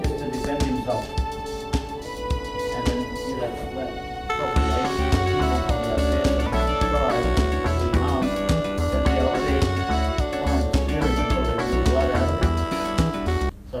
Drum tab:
CC |----------------|----------------|x---------------|----------------|
HH |xxoxxxoxxxoxxxox|xxoxxxox--------|-xoxxxoxxxoxxxox|xxoxxxoxxxoxxxox|
CP |----x-------x---|----x-----------|----x-------x---|----x-------x---|
SD |----o--o----o---|----o-----------|----o-------o---|----o--o----o---|
BD |o---o---o---o---|o---o-----------|o---o---o---o---|o---o---o---o---|

CC |----------------|----------------|
HH |xxoxxxoxxxoxxxox|xxoxxxoxxxoxxxox|
CP |----x-------x---|----x-------x---|
SD |----o-------o---|----o-------o---|
BD |o---o---o---o---|o---o---o---o---|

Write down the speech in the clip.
just to defend himself. And then have about probably eight or people from that person's tribe who he harmed, they'd be over there trying to spear him until they drew blood out of him. So